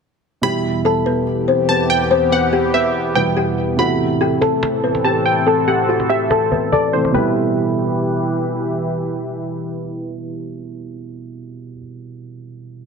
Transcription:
0.41 E2 B2 E3 G3 B3 E4 G4 G5 B5, cajon slap
0.65 cajon slap
0.85 A4 A5, cajon slap
0.96 cajon slap
1.06 B3 B4, cajon slap
1.27 cajon slap
1.48 C4 C5, cajon slap
1.69 B3 B4 A5, cajon slap
1.90 G5, cajon slap
2.11 C4 C5, cajon slap
2.32 B3 B4 F#5, cajon slap
2.39 cajon slap
2.46 cajon slap
2.53 G4 G5, cajon slap
2.64 cajon slap
2.74 B3 B4 E5, cajon slap
2.95 cajon slap
3.15 B2 E3 G3 B3 E4 B4 G5, cajon slap
3.21 cajon slap
3.27 cajon slap
3.32 cajon slap
3.37 G4 G5, cajon slap
3.58 cajon slap
3.77 A2 C3 E3 A3 C4 E4 F#4 A4 F#5 B5, cajon slap
4.00 cajon slap
4.21 G4 G5, cajon slap
4.32 cajon slap
4.41 A4 A5, cajon slap
4.63 cajon slap
4.84 B3 B4, cajon slap
4.95 cajon slap
5.04 G4 G5 A5, cajon slap
5.26 G5, cajon slap
5.47 A4 A5, cajon slap
5.68 G4 F#5 G5, cajon slap
5.73 cajon slap
5.79 cajon slap
5.84 cajon slap
5.89 F#4 F#5, cajon slap
6.00 cajon slap
6.09 G4 E5 G5, cajon slap
6.31 A4 A5, cajon slap
6.52 B3 B4, cajon bass
6.59 cajon slap
6.66 cajon slap
6.72 A4 D5 A5, cajon bass
6.93 C3 E3 A3 C4 C5, cajon slap
7.05 cajon slap
7.11 B2 E3 E4 G4 B4 G5, cajon bass
7.16 G3 E4

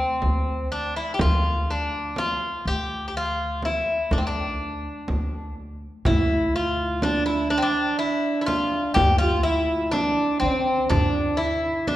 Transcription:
Already playing: C4
0.22 D2, frame drum
0.72 D4
0.96 E4
1.14 G4
1.19 D2 F4, frame drum
1.71 D4
2.16 F4, frame drum
2.65 D2 G4
3.08 G4
3.17 F4
3.62 E4, frame drum
4.11 D2 D4, frame drum
4.18 C4
4.27 D4
5.08 D2, frame drum
6.05 D2 E4, darbuka dum, frame drum
6.54 F4, darbuka ka
7.02 D4, darbuka tek, frame drum
7.26 E4
7.50 D4
7.58 C4
7.62 D4
7.99 E4, darbuka ka
8.41 E4
8.46 F4, frame drum
8.94 D2 G4, frame drum, darbuka dum
9.18 F4
9.43 E4
9.92 D4, darbuka tek, frame drum
10.40 D3 C4
10.90 D3 D4, frame drum, darbuka dum
11.37 E4, darbuka ka
11.87 D4, darbuka tek, frame drum

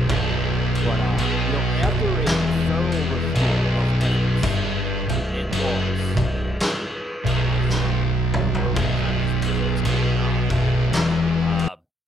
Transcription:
0.07 B0 B1, kick, crash
0.75 crash
1.17 B1 B2, crash
1.83 B0 B1, kick, crash
2.26 E1 E2, snare, crash
2.92 crash
3.34 B0 B1, crash
4.01 crash
4.43 G1 G2, kick, crash
5.08 B0 B1, crash
5.51 F#1 F#2, crash
6.16 B0 B1, kick, crash
6.60 snare, crash
7.25 B0 B1, crash
7.70 snare
8.34 mid tom
8.55 floor tom
8.76 B0 B1, kick, crash
9.42 crash
9.83 B1 B2, crash
10.49 B0 B1, kick, crash
10.93 E1 E2, snare, crash
11.59 crash

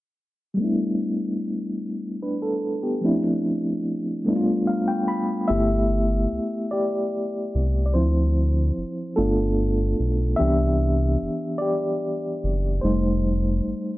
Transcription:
0.54 G3 A3
0.59 B3 D4
0.64 E4
2.23 D4 B4
2.42 A4
2.83 B3 G4
3.01 F3 A3 C4 D4
3.06 E4
4.24 G3 A3 B3 D4
4.30 E4
4.36 F4
4.67 F5
4.88 G5
5.08 B5
5.48 G1 A3 B3 E4 G4 E5
6.32 C2
6.71 G4 D5
7.55 C2
7.86 D5
7.94 D2 F3 C4 E4 C5
8.78 G1
9.16 G1 A3 B3 D4 F4 A4
10.00 B1
10.36 E3 B3 D4 G4 E5
10.41 C2
11.22 F#1
11.58 G4 D5
12.44 F#1
12.81 F1 G3 A3 D#4 C5
13.67 G1

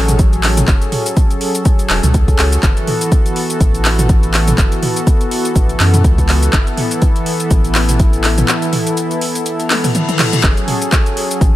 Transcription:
Already playing: A1 F#3 C#4 G#4 A4
0.08 closed hi-hat, mid tom, shaker
0.19 kick, closed hi-hat, shaker
0.33 closed hi-hat, shaker
0.43 clap, open hi-hat
0.57 closed hi-hat, mid tom, shaker
0.68 F#1, kick, clap, closed hi-hat, shaker
0.82 closed hi-hat, shaker
0.92 mid tom, open hi-hat
1.06 closed hi-hat, shaker
1.17 kick, closed hi-hat, shaker
1.30 closed hi-hat, shaker
1.41 open hi-hat
1.55 closed hi-hat, shaker
1.65 kick, closed hi-hat, shaker
1.79 closed hi-hat, shaker
1.90 E1, clap, open hi-hat
2.03 C#2, closed hi-hat, mid tom, shaker
2.14 kick, closed hi-hat, shaker
2.28 kick, closed hi-hat, shaker
2.39 C#2, clap, open hi-hat
2.52 closed hi-hat, shaker
2.63 F#1 E3 B3 F#4, kick, clap, closed hi-hat, shaker
2.77 closed hi-hat, shaker
2.87 mid tom, open hi-hat
3.01 closed hi-hat, shaker
3.12 kick, closed hi-hat, shaker
3.26 closed hi-hat, shaker
3.36 open hi-hat
3.50 closed hi-hat, shaker
3.60 A1, kick, closed hi-hat, shaker
3.74 closed hi-hat, shaker
3.85 clap, open hi-hat
3.99 closed hi-hat, mid tom, shaker
4.09 kick, closed hi-hat, shaker
4.23 closed hi-hat, shaker
4.34 clap, open hi-hat
4.48 closed hi-hat, mid tom, shaker
4.58 F#1, kick, clap, closed hi-hat, shaker
4.72 closed hi-hat, shaker
4.83 mid tom, open hi-hat
4.96 closed hi-hat, shaker
5.07 kick, closed hi-hat, shaker
5.21 closed hi-hat, shaker
5.31 open hi-hat
5.45 closed hi-hat, shaker
5.56 A1, kick, closed hi-hat, shaker
5.69 closed hi-hat, shaker
5.80 F#2, clap, open hi-hat
5.94 closed hi-hat, mid tom, shaker
6.04 C#2, kick, closed hi-hat, shaker
6.18 kick, closed hi-hat, shaker
6.29 clap, open hi-hat
6.43 closed hi-hat, shaker
6.53 F#1 E4, kick, clap, closed hi-hat, shaker
6.67 closed hi-hat, shaker
6.77 mid tom, open hi-hat
6.91 closed hi-hat, shaker
7.02 kick, closed hi-hat, shaker
7.16 closed hi-hat, shaker
7.26 open hi-hat
7.40 closed hi-hat, shaker
7.51 A1, kick, closed hi-hat, shaker
7.64 closed hi-hat, shaker
7.75 clap, open hi-hat
7.89 closed hi-hat, mid tom, shaker
8.00 kick, closed hi-hat, shaker
8.13 closed hi-hat, shaker
8.24 clap, open hi-hat
8.38 closed hi-hat, mid tom, shaker
8.48 clap, closed hi-hat, shaker
8.62 closed hi-hat, shaker
8.73 mid tom, open hi-hat
8.87 closed hi-hat, shaker
8.97 closed hi-hat, shaker
9.11 closed hi-hat, shaker
9.21 open hi-hat
9.35 closed hi-hat, shaker
9.46 closed hi-hat, reverse cymbal, shaker
9.60 closed hi-hat, shaker
9.70 clap, open hi-hat, high tom
9.84 mid tom, open hi-hat, shaker
9.95 closed hi-hat, mid tom, shaker
10.09 closed hi-hat, mid tom, shaker
10.19 clap, mid tom, open hi-hat
10.33 closed hi-hat, mid tom, shaker
10.43 F#1 F#3 C#4 G#4 A4, kick, clap, closed hi-hat, shaker
10.57 closed hi-hat, shaker
10.68 mid tom, open hi-hat
10.82 closed hi-hat, shaker
10.92 kick, clap, closed hi-hat, shaker
11.06 closed hi-hat, shaker
11.17 open hi-hat
11.31 closed hi-hat, shaker
11.41 A1, kick, closed hi-hat, shaker

